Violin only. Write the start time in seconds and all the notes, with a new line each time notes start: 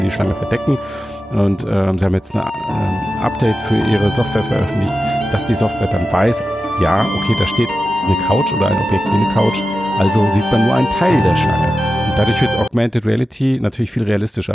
Already playing: E5
0.22 D5
2.29 A#5
2.69 A5
3.44 G5
4.51 E5
4.86 F5
5.21 G5
5.55 F5
5.91 E5
6.27 D5
6.63 D6
6.98 C6
7.69 A#5
8.71 A5
9.06 A#5
9.39 C6
9.73 A#5
10.07 A5
10.41 G5
10.76 A#5
11.10 A5
11.77 G5